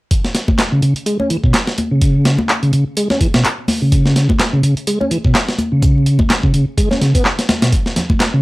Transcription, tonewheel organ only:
0, 0, Header, 1, 2, 480
1, 0, Start_track
1, 0, Key_signature, 4, "minor"
1, 0, Tempo, 476190
1, 111, Time_signature, 4, 2, 24, 8
1, 8483, End_track
2, 0, Start_track
2, 0, Title_t, "Tonewheel organ"
2, 0, Program_c, 0, 16
2, 726, Note_on_c, 0, 49, 95
2, 819, Note_off_c, 0, 49, 0
2, 831, Note_on_c, 0, 49, 71
2, 946, Note_off_c, 0, 49, 0
2, 1069, Note_on_c, 0, 56, 75
2, 1185, Note_off_c, 0, 56, 0
2, 1206, Note_on_c, 0, 61, 70
2, 1305, Note_off_c, 0, 61, 0
2, 1311, Note_on_c, 0, 52, 75
2, 1380, Note_off_c, 0, 52, 0
2, 1447, Note_on_c, 0, 47, 71
2, 1546, Note_off_c, 0, 47, 0
2, 1927, Note_on_c, 0, 49, 72
2, 2393, Note_off_c, 0, 49, 0
2, 2646, Note_on_c, 0, 49, 96
2, 2740, Note_off_c, 0, 49, 0
2, 2752, Note_on_c, 0, 49, 71
2, 2866, Note_off_c, 0, 49, 0
2, 2992, Note_on_c, 0, 56, 77
2, 3106, Note_off_c, 0, 56, 0
2, 3129, Note_on_c, 0, 61, 70
2, 3227, Note_off_c, 0, 61, 0
2, 3232, Note_on_c, 0, 52, 75
2, 3300, Note_off_c, 0, 52, 0
2, 3368, Note_on_c, 0, 47, 72
2, 3466, Note_off_c, 0, 47, 0
2, 3849, Note_on_c, 0, 49, 71
2, 4314, Note_off_c, 0, 49, 0
2, 4567, Note_on_c, 0, 49, 93
2, 4657, Note_off_c, 0, 49, 0
2, 4669, Note_on_c, 0, 49, 75
2, 4785, Note_off_c, 0, 49, 0
2, 4911, Note_on_c, 0, 56, 74
2, 5026, Note_off_c, 0, 56, 0
2, 5045, Note_on_c, 0, 61, 73
2, 5145, Note_off_c, 0, 61, 0
2, 5150, Note_on_c, 0, 52, 72
2, 5219, Note_off_c, 0, 52, 0
2, 5285, Note_on_c, 0, 47, 73
2, 5385, Note_off_c, 0, 47, 0
2, 5764, Note_on_c, 0, 49, 73
2, 6232, Note_off_c, 0, 49, 0
2, 6484, Note_on_c, 0, 49, 88
2, 6576, Note_off_c, 0, 49, 0
2, 6588, Note_on_c, 0, 49, 71
2, 6704, Note_off_c, 0, 49, 0
2, 6828, Note_on_c, 0, 56, 76
2, 6944, Note_off_c, 0, 56, 0
2, 6962, Note_on_c, 0, 61, 69
2, 7063, Note_off_c, 0, 61, 0
2, 7067, Note_on_c, 0, 49, 73
2, 7191, Note_off_c, 0, 49, 0
2, 7202, Note_on_c, 0, 59, 74
2, 7293, Note_off_c, 0, 59, 0
2, 7683, Note_on_c, 0, 47, 72
2, 7784, Note_off_c, 0, 47, 0
2, 8404, Note_on_c, 0, 49, 94
2, 8483, Note_off_c, 0, 49, 0
2, 8483, End_track
0, 0, End_of_file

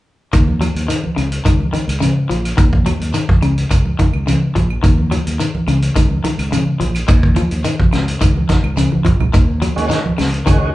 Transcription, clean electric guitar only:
0, 0, Header, 1, 3, 480
1, 0, Start_track
1, 0, Key_signature, -6, "minor"
1, 0, Tempo, 563380
1, 281, Time_signature, 4, 2, 24, 8
1, 9152, End_track
2, 0, Start_track
2, 0, Title_t, "Clean electric guitar"
2, 0, Program_c, 0, 27
2, 282, Note_on_c, 0, 51, 65
2, 462, Note_off_c, 0, 51, 0
2, 518, Note_on_c, 0, 54, 64
2, 699, Note_off_c, 0, 54, 0
2, 753, Note_on_c, 0, 51, 62
2, 936, Note_off_c, 0, 51, 0
2, 992, Note_on_c, 0, 49, 58
2, 1175, Note_off_c, 0, 49, 0
2, 1237, Note_on_c, 0, 51, 69
2, 1418, Note_off_c, 0, 51, 0
2, 1473, Note_on_c, 0, 51, 61
2, 1656, Note_off_c, 0, 51, 0
2, 1707, Note_on_c, 0, 49, 62
2, 1892, Note_off_c, 0, 49, 0
2, 1955, Note_on_c, 0, 53, 63
2, 2137, Note_off_c, 0, 53, 0
2, 2191, Note_on_c, 0, 51, 73
2, 2375, Note_off_c, 0, 51, 0
2, 2436, Note_on_c, 0, 54, 59
2, 2618, Note_off_c, 0, 54, 0
2, 2676, Note_on_c, 0, 51, 65
2, 2857, Note_off_c, 0, 51, 0
2, 2918, Note_on_c, 0, 49, 58
2, 3099, Note_off_c, 0, 49, 0
2, 3399, Note_on_c, 0, 51, 61
2, 3579, Note_off_c, 0, 51, 0
2, 3639, Note_on_c, 0, 49, 58
2, 3819, Note_off_c, 0, 49, 0
2, 3879, Note_on_c, 0, 53, 60
2, 4059, Note_off_c, 0, 53, 0
2, 4113, Note_on_c, 0, 51, 74
2, 4295, Note_off_c, 0, 51, 0
2, 4357, Note_on_c, 0, 54, 66
2, 4537, Note_off_c, 0, 54, 0
2, 4596, Note_on_c, 0, 51, 64
2, 4777, Note_off_c, 0, 51, 0
2, 4837, Note_on_c, 0, 49, 61
2, 5018, Note_off_c, 0, 49, 0
2, 5074, Note_on_c, 0, 51, 69
2, 5256, Note_off_c, 0, 51, 0
2, 5317, Note_on_c, 0, 51, 57
2, 5498, Note_off_c, 0, 51, 0
2, 5556, Note_on_c, 0, 49, 65
2, 5737, Note_off_c, 0, 49, 0
2, 5792, Note_on_c, 0, 53, 62
2, 5974, Note_off_c, 0, 53, 0
2, 6033, Note_on_c, 0, 51, 78
2, 6215, Note_off_c, 0, 51, 0
2, 6274, Note_on_c, 0, 53, 69
2, 6455, Note_off_c, 0, 53, 0
2, 6514, Note_on_c, 0, 51, 63
2, 6695, Note_off_c, 0, 51, 0
2, 6755, Note_on_c, 0, 49, 66
2, 6936, Note_off_c, 0, 49, 0
2, 6994, Note_on_c, 0, 51, 70
2, 7175, Note_off_c, 0, 51, 0
2, 7235, Note_on_c, 0, 51, 58
2, 7416, Note_off_c, 0, 51, 0
2, 7475, Note_on_c, 0, 49, 61
2, 7656, Note_off_c, 0, 49, 0
2, 7708, Note_on_c, 0, 53, 65
2, 7891, Note_off_c, 0, 53, 0
2, 7953, Note_on_c, 0, 51, 75
2, 8135, Note_off_c, 0, 51, 0
2, 8194, Note_on_c, 0, 54, 70
2, 8375, Note_off_c, 0, 54, 0
2, 8434, Note_on_c, 0, 51, 64
2, 8615, Note_off_c, 0, 51, 0
2, 8675, Note_on_c, 0, 49, 69
2, 8856, Note_off_c, 0, 49, 0
2, 8911, Note_on_c, 0, 51, 71
2, 9094, Note_off_c, 0, 51, 0
2, 9152, End_track
3, 0, Start_track
3, 0, Title_t, "Muted clean electric guitar strokes"
3, 3158, Note_on_c, 9, 29, 67
3, 3243, Note_off_c, 9, 29, 0
3, 9152, End_track
0, 0, End_of_file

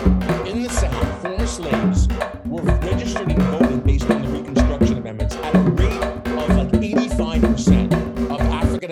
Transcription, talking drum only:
0, 0, Header, 1, 2, 480
1, 0, Start_track
1, 0, Tempo, 476190
1, 65, Time_signature, 4, 2, 24, 8
1, 8858, End_track
2, 0, Start_track
2, 0, Title_t, "Talking drum"
2, 0, Program_c, 0, 116
2, 54, Note_on_c, 0, 54, 88
2, 292, Note_on_c, 0, 52, 87
2, 307, Note_off_c, 0, 54, 0
2, 1734, Note_on_c, 0, 57, 85
2, 1749, Note_off_c, 0, 52, 0
2, 1848, Note_on_c, 0, 54, 77
2, 1863, Note_off_c, 0, 57, 0
2, 2653, Note_off_c, 0, 54, 0
2, 2653, Note_on_c, 0, 54, 57
2, 2683, Note_on_c, 0, 52, 87
2, 2699, Note_off_c, 0, 54, 0
2, 3289, Note_on_c, 0, 50, 73
2, 3305, Note_off_c, 0, 52, 0
2, 3394, Note_on_c, 0, 54, 83
2, 3409, Note_off_c, 0, 50, 0
2, 3633, Note_on_c, 0, 59, 94
2, 3648, Note_off_c, 0, 54, 0
2, 4124, Note_on_c, 0, 57, 83
2, 4139, Note_off_c, 0, 59, 0
2, 4599, Note_on_c, 0, 59, 84
2, 4614, Note_off_c, 0, 57, 0
2, 4841, Note_off_c, 0, 59, 0
2, 4847, Note_on_c, 0, 57, 84
2, 5581, Note_on_c, 0, 54, 78
2, 5596, Note_off_c, 0, 57, 0
2, 5704, Note_off_c, 0, 54, 0
2, 5710, Note_on_c, 0, 52, 84
2, 6535, Note_on_c, 0, 54, 78
2, 6550, Note_off_c, 0, 52, 0
2, 6784, Note_on_c, 0, 57, 76
2, 6799, Note_off_c, 0, 54, 0
2, 6973, Note_off_c, 0, 57, 0
2, 6984, Note_on_c, 0, 62, 60
2, 7014, Note_on_c, 0, 59, 83
2, 7029, Note_off_c, 0, 62, 0
2, 7245, Note_on_c, 0, 57, 83
2, 7260, Note_off_c, 0, 59, 0
2, 7481, Note_off_c, 0, 57, 0
2, 7487, Note_on_c, 0, 57, 86
2, 7729, Note_on_c, 0, 54, 82
2, 7745, Note_off_c, 0, 57, 0
2, 7971, Note_on_c, 0, 52, 73
2, 7986, Note_off_c, 0, 54, 0
2, 8858, Note_off_c, 0, 52, 0
2, 8858, End_track
0, 0, End_of_file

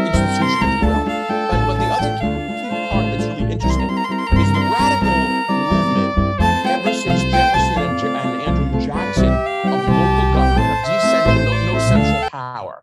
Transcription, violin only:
0, 0, Header, 1, 2, 480
1, 0, Start_track
1, 0, Key_signature, -1, "major"
1, 0, Tempo, 462606
1, 857, Time_signature, 6, 3, 24, 8
1, 9511, Key_signature, 0, "major"
1, 12745, End_track
2, 0, Start_track
2, 0, Title_t, "Violin"
2, 0, Program_c, 0, 40
2, 0, Note_on_c, 0, 76, 70
2, 174, Note_on_c, 0, 79, 88
2, 189, Note_off_c, 0, 76, 0
2, 434, Note_on_c, 0, 84, 108
2, 450, Note_off_c, 0, 79, 0
2, 638, Note_on_c, 0, 82, 93
2, 653, Note_off_c, 0, 84, 0
2, 857, Note_on_c, 0, 81, 92
2, 873, Note_off_c, 0, 82, 0
2, 1118, Note_off_c, 0, 81, 0
2, 1129, Note_on_c, 0, 77, 77
2, 1345, Note_on_c, 0, 79, 74
2, 1360, Note_off_c, 0, 77, 0
2, 1559, Note_on_c, 0, 81, 82
2, 1574, Note_off_c, 0, 79, 0
2, 1828, Note_off_c, 0, 81, 0
2, 1841, Note_on_c, 0, 81, 99
2, 2060, Note_on_c, 0, 79, 86
2, 2075, Note_off_c, 0, 81, 0
2, 2290, Note_on_c, 0, 77, 78
2, 2306, Note_off_c, 0, 79, 0
2, 3514, Note_off_c, 0, 77, 0
2, 3740, Note_on_c, 0, 82, 83
2, 3835, Note_on_c, 0, 84, 80
2, 3850, Note_off_c, 0, 82, 0
2, 3937, Note_on_c, 0, 82, 71
2, 3952, Note_off_c, 0, 84, 0
2, 4034, Note_on_c, 0, 84, 85
2, 4050, Note_off_c, 0, 82, 0
2, 4116, Note_on_c, 0, 82, 101
2, 4132, Note_off_c, 0, 84, 0
2, 4194, Note_on_c, 0, 84, 72
2, 4210, Note_off_c, 0, 82, 0
2, 4274, Note_on_c, 0, 82, 74
2, 4290, Note_off_c, 0, 84, 0
2, 4343, Note_on_c, 0, 84, 93
2, 4359, Note_off_c, 0, 82, 0
2, 4428, Note_on_c, 0, 82, 86
2, 4444, Note_off_c, 0, 84, 0
2, 4527, Note_on_c, 0, 84, 87
2, 4543, Note_off_c, 0, 82, 0
2, 4600, Note_on_c, 0, 82, 97
2, 4616, Note_off_c, 0, 84, 0
2, 4713, Note_on_c, 0, 84, 91
2, 4729, Note_off_c, 0, 82, 0
2, 4789, Note_on_c, 0, 82, 115
2, 4805, Note_off_c, 0, 84, 0
2, 5205, Note_off_c, 0, 82, 0
2, 5219, Note_on_c, 0, 82, 102
2, 6138, Note_off_c, 0, 82, 0
2, 6652, Note_on_c, 0, 81, 105
2, 6879, Note_off_c, 0, 81, 0
2, 6910, Note_on_c, 0, 79, 99
2, 7006, Note_off_c, 0, 79, 0
2, 7116, Note_on_c, 0, 77, 83
2, 7217, Note_off_c, 0, 77, 0
2, 7363, Note_on_c, 0, 77, 80
2, 7475, Note_off_c, 0, 77, 0
2, 7606, Note_on_c, 0, 79, 114
2, 7822, Note_on_c, 0, 81, 96
2, 7838, Note_off_c, 0, 79, 0
2, 8060, Note_on_c, 0, 77, 77
2, 8076, Note_off_c, 0, 81, 0
2, 9047, Note_off_c, 0, 77, 0
2, 9296, Note_on_c, 0, 74, 72
2, 9542, Note_on_c, 0, 76, 86
2, 9557, Note_off_c, 0, 74, 0
2, 9817, Note_on_c, 0, 77, 82
2, 9832, Note_off_c, 0, 76, 0
2, 10032, Note_on_c, 0, 79, 85
2, 10048, Note_off_c, 0, 77, 0
2, 10252, Note_off_c, 0, 79, 0
2, 10280, Note_on_c, 0, 81, 83
2, 10721, Note_off_c, 0, 81, 0
2, 10762, Note_on_c, 0, 79, 91
2, 10974, Note_on_c, 0, 81, 97
2, 10989, Note_off_c, 0, 79, 0
2, 11231, Note_off_c, 0, 81, 0
2, 11264, Note_on_c, 0, 76, 110
2, 11698, Note_on_c, 0, 72, 90
2, 11714, Note_off_c, 0, 76, 0
2, 11957, Note_on_c, 0, 74, 86
2, 11973, Note_off_c, 0, 72, 0
2, 12175, Note_off_c, 0, 74, 0
2, 12188, Note_on_c, 0, 76, 81
2, 12406, Note_on_c, 0, 77, 97
2, 12421, Note_off_c, 0, 76, 0
2, 12681, Note_on_c, 0, 79, 93
2, 12696, Note_off_c, 0, 77, 0
2, 12745, Note_off_c, 0, 79, 0
2, 12745, End_track
0, 0, End_of_file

